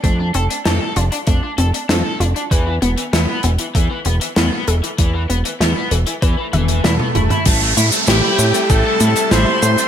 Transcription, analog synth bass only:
\new Staff \with { instrumentName = "Analog synth bass" } { \clef bass \time 4/4 \key a \minor \tempo 4 = 97 f,8 f,,8 f,8 f,,8 f,8 f,,8 f,8 f,,8 | e,8 e,,8 e,8 e,,8 e,8 e,,8 e,8 e,,8 | e,8 e,,8 e,8 e,,8 e,8 e,,8 e,8 e,,8 | a,,8 a,8 a,,8 a,8 a,,8 a,8 a,,8 a,8 | }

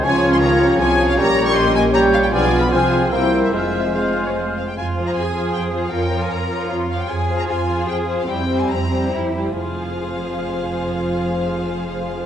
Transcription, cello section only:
\new Staff \with { instrumentName = "Cello section" } { \time 3/4 \key f \minor \tempo 4 = 153 des2 c4 | bes,2. | b,4 c4 c4 | f,2~ f,8 r8 |
f'4 aes'2 | bes'2 f'4 | aes'4 f'4 aes'4 | c'2 e'8 r8 |
f,2.~ | f,2. | }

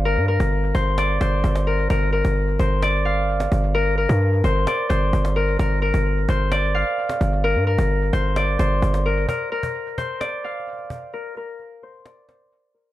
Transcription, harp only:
\new Staff \with { instrumentName = "Harp" } { \time 4/4 \key g \minor \tempo 4 = 130 bes'8 bes'4 c''8 d''8 c''4 bes'8 | bes'8 bes'4 c''8 d''8 f''4. | bes'8 bes'4 c''8 d''8 c''4 bes'8 | bes'8 bes'4 c''8 d''8 f''4. |
bes'8 bes'4 c''8 d''8 c''4 bes'8 | bes'8 bes'4 c''8 d''8 f''4. | bes'8 bes'4 c''8 d''8 c''4 bes'8 | }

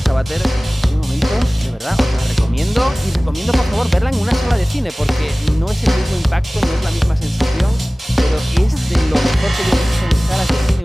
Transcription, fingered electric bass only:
\new Staff \with { instrumentName = "Fingered electric bass" } { \clef bass \time 4/4 \key gis \phrygian \tempo 4 = 155 gis,,8 r16 gis,,16 gis,,8 gis,,8 gis,,8 b,,8 r8 a,,8~ | a,,8 r16 a,,16 a,,8 a,,8 a,,8 a,,8 cis,8 fis,,8 | e,8 r16 e,16 e,8 e,8 e,8 fis,8 e,8 gis,,8~ | gis,,8 r16 gis,,16 gis,,8 gis,,8 gis,,8 gis,,8 b,,8 fis,,8 |
gis,,8 r16 gis,,16 r8 gis,,8 gis,,8 a,,8 gis,,8 b,,8~ | b,,8 r16 b,,16 b,,8 b,,8 b,,8 b,,8 dis,8 gis,,8 | a,,8 r16 a,,16 a,,8 a,,8 a,,8 b,,8 r8 gis,,8 | }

